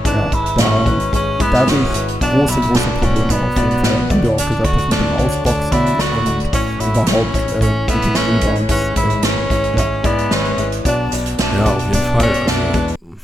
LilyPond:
<<
  \new Staff \with { instrumentName = "Upright piano" } { \time 4/4 \key b \dorian \tempo 4 = 111 <gis e' b'>8 <gis e' b'>8 <gis e' fis'>8 <gis e' b'>8 <gis e' gis'>8 <gis e' b'>8 <gis e' fis'>8 <gis e' b'>8 | <b fis' d''>8 <b fis' d''>8 <b fis' a'>8 <b fis' d''>8 <b fis' d''>8 <b fis' d''>8 <b fis' b'>8 <a fis' d''>8~ | <a fis' d''>8 <a fis' d''>8 <a fis' d''>8 <a fis' cis''>8 <a fis' cis''>8 <a fis' d''>8 <a fis' d''>8 <a fis' d''>8 | <a e' cis''>8 <a e' fis'>8 <a e' cis''>8 <a e' cis''>8 <a e' cis''>8 <a e' e''>8 <a e' b'>8 <a e' cis''>8 |
<gis e' b'>8 <gis e' cis''>8 <gis e' b'>8 <gis e' cis''>8 <gis e' gis'>8 <gis e' d''>8 <gis e' b'>8 <gis e' b'>8 | <b fis' d''>8 <b fis' d''>8 <b fis' e''>8 <b fis' d''>8 <b fis' d''>8 <b fis' d''>8 <b fis' e''>8 <gis e' b'>8 | }
  \new Staff \with { instrumentName = "Upright piano" } { \clef bass \time 4/4 \key b \dorian gis,4. r2 r8 | <b, fis>4. r2 a,8~ | a,4 r2. | <a, e>4. r2 r8 |
gis,4. r2 r8 | <b, fis>4. r2 b,8 | }
  \new Staff \with { instrumentName = "Tenor saxophone" } { \time 4/4 \key b \dorian d'8 e'8 cis'4 cis'8 b8 cis'8. r16 | d'8 e'8 d'8 cis'8 b4. r8 | d'8 fis'8 d'4 d'8 e'8 fis'8. r16 | cis'8 e'8 cis'4 cis'8 b8 cis'8. r16 |
cis'8 e'8 cis'4 cis'8 b8 cis'8. r16 | d'8 r8 d'4 d'8 cis'8 d'8. r16 | }
  \new Staff \with { instrumentName = "Fingered electric bass" } { \clef bass \time 4/4 \key b \dorian gis,,8 gis,,8 gis,,8 gis,,8 gis,,8 gis,8 gis,,8 gis,,8 | b,,8 b,,8 b,,8 b,,8 b,,8 b,8 b,,8 d,8~ | d,8 d,8 d,8 d,8 d,8 d8 d,8 d,8 | a,,8 a,,8 a,,8 a,,8 a,,8 a,8 a,,8 a,,8 |
gis,,8 gis,,8 gis,,8 gis,,8 gis,,8 gis,8 gis,,8 gis,,8 | b,,8 b,,8 b,,8 b,,8 b,,8 b,8 b,,8 e,8 | }
  \new DrumStaff \with { instrumentName = "Drums" } \drummode { \time 4/4 <hh bd>8 <hh bd>16 hh16 <hh sn>8 <hh bd>16 hh16 <hh bd>8 <hh bd>16 <hh sn>16 <hh sn>8 hh16 hh16 | <hh bd>8 hh16 hh16 <hh sn>8 <hh bd>16 hh16 <hh bd>8 <hh bd>16 hh16 <hh sn>8 <hh bd>16 hh16 | hh16 hh16 <hh bd>16 hh16 <hh sn>8 <hh bd>16 hh16 <hh bd>8 <hh bd>16 hh16 <hh sn>16 hh16 hh16 hh16 | <hh bd>16 hh16 hh16 hh16 <hh sn>8 <hh bd>16 hh16 <hh bd>8 <hh bd>16 hh16 <hh sn>8 <hh bd>16 hh16 |
<hh bd>8 <hh bd>16 hh16 <hh sn>8 <hh bd>16 hh16 <hh bd>8 <hh bd>16 hh16 <hh sn>16 hh16 hh16 hh16 | <hh bd>8 hh16 hh16 <hh sn>8 <hh bd>16 hh16 <hh bd>8 <hh bd>16 hh16 <hh sn>8 <hh bd>16 hh16 | }
>>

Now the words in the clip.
ja, da, da sehe ich große, große Probleme auf jeden Fall. Wie du auch gesagt hast, mit dem Ausboxen und überhaupt ähm, mit den Rebounds. Ähm, ja. Ja, auf jeden Fall. Also